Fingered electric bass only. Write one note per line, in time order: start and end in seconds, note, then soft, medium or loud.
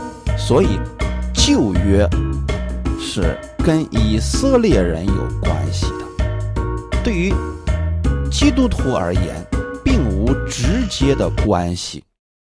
0.27 0.59 G#1 medium
0.65 0.83 A#1 medium
1.02 1.34 B1 loud
1.39 1.57 D#2 medium
1.76 2.08 E2 medium
2.13 2.45 C#2 medium
2.50 2.82 B1 medium
3.98 4.30 C#2 medium
4.35 4.53 A#1 medium
4.72 4.90 B1 loud
5.09 5.27 A#1 medium
5.30 5.44 G#1 medium
5.45 5.78 F#1 loud
6.19 6.52 G#1 medium
6.57 6.75 A#1 loud
6.94 7.26 B1 loud
7.32 7.49 D#2 medium
7.68 8.00 E2 medium
8.05 8.37 C#2 medium
8.42 8.74 B1 loud
9.90 10.23 C#2 medium
10.28 10.46 A#1 medium
10.64 10.82 B1 loud
11.02 11.20 A#1 medium
11.23 11.37 G#1 medium
11.38 11.48 F#1 loud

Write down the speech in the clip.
所以旧约是跟以色列人有关系的，对于基督徒而言，并无直接的关系，